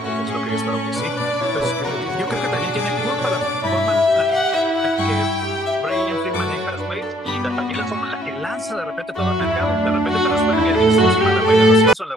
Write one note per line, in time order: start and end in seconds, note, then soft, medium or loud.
0.04 0.13 A2 medium
0.04 0.97 C#4 medium
0.04 0.12 F#4 medium
0.04 0.26 C#6 soft
0.27 0.36 A2 soft
0.27 0.50 G#4 medium
0.27 0.49 C#6 soft
0.49 0.58 A2 medium
0.49 0.74 A4 medium
0.49 0.72 C#6 soft
0.72 0.81 A2 soft
0.72 0.94 C#5 medium
0.72 0.94 C#6 soft
0.95 1.04 B2 medium
0.95 1.42 D4 medium
0.95 1.19 B4 medium
0.95 1.17 D6 medium
1.17 1.27 B2 medium
1.17 1.42 D5 medium
1.17 1.39 D6 soft
1.40 1.49 B2 medium
1.40 1.85 E4 medium
1.40 1.61 C#5 medium
1.40 1.62 D6 soft
1.62 1.71 B2 medium
1.62 1.70 B4 medium
1.62 1.85 D6 medium
1.84 1.94 C#3 medium
1.84 2.29 F#4 medium
1.84 1.92 A#4 medium
1.84 2.07 F#5 medium
2.07 2.17 C#3 medium
2.07 2.31 C#5 medium
2.07 2.29 F#5 medium
2.30 2.38 B2 medium
2.30 3.61 D4 medium
2.30 2.54 G#4 medium
2.30 2.51 D6 medium
2.52 2.61 B2 soft
2.52 2.75 F#4 medium
2.52 2.74 D6 medium
2.74 2.83 B2 medium
2.74 2.99 G#4 medium
2.74 2.96 D6 medium
2.96 3.06 B2 medium
2.96 3.20 A4 medium
2.96 3.18 D6 medium
3.18 3.28 B2 medium
3.18 3.42 C#5 medium
3.18 3.40 D6 medium
3.40 3.50 B2 medium
3.40 3.63 D5 medium
3.40 3.63 D6 medium
3.63 3.99 G2 medium
3.63 4.08 E4 medium
3.63 4.29 E5 medium
3.63 3.85 B5 medium
4.09 4.55 G4 medium
4.31 4.52 F#5 medium
4.53 4.98 E4 medium
4.53 4.61 E5 medium
4.75 4.97 F#5 medium
4.98 5.34 G2 medium
4.98 5.43 E4 medium
4.98 5.64 G5 medium
4.98 5.19 C#6 medium
5.44 5.88 G4 medium
5.66 5.74 E5 medium
5.89 6.33 E4 medium
5.89 6.10 C#5 medium
6.11 6.35 B4 medium
6.34 6.70 F#2 medium
6.34 6.78 F#4 medium
6.34 6.56 A4 medium
6.34 6.55 D6 medium
6.56 6.64 C#5 medium
6.79 7.27 D4 soft
6.79 6.87 B4 medium
7.02 7.10 A4 medium
7.25 7.63 G2 medium
7.25 7.72 B3 soft
7.25 7.49 G4 medium
7.25 7.48 B5 soft
7.50 7.73 F#4 medium
7.73 8.11 A2 soft
7.73 8.90 C#4 soft
7.73 8.22 F#4 medium
7.73 7.95 C#6 soft
8.21 8.93 E4 soft
9.16 9.38 F#2 medium
9.16 9.24 F#4 medium
9.16 9.42 F#4 medium
9.16 9.41 F#4 medium
9.39 9.47 E2 medium
9.39 9.64 E4 medium
9.39 9.61 E4 medium
9.39 9.64 E4 medium
9.62 10.07 D2 soft
9.62 10.07 D4 medium
9.62 10.10 D4 medium
10.07 10.16 F#2 medium
10.07 10.32 F#4 medium
10.07 10.30 F#4 medium
10.31 10.53 D2 medium
10.31 10.53 D4 medium
10.31 10.54 D4 medium
10.31 10.55 D4 medium
10.52 10.76 E2 medium
10.52 10.76 E4 medium
10.52 10.75 E4 medium
10.75 10.98 A2 medium
10.75 11.00 A4 medium
10.75 10.84 A4 medium
10.75 10.98 A4 medium
10.98 11.07 F#2 medium
10.98 11.20 F#4 medium
10.98 11.22 F#4 medium
10.98 11.07 F#4 medium
11.20 11.30 G2 medium
11.20 11.45 G4 medium
11.20 11.42 G4 medium
11.20 11.29 G4 medium
11.43 11.87 A2 medium
11.43 11.87 A4 loud
11.43 11.87 A4 medium
11.87 11.93 B2 medium
11.87 11.93 B4 loud
11.87 11.93 D5 medium
11.87 11.93 G5 medium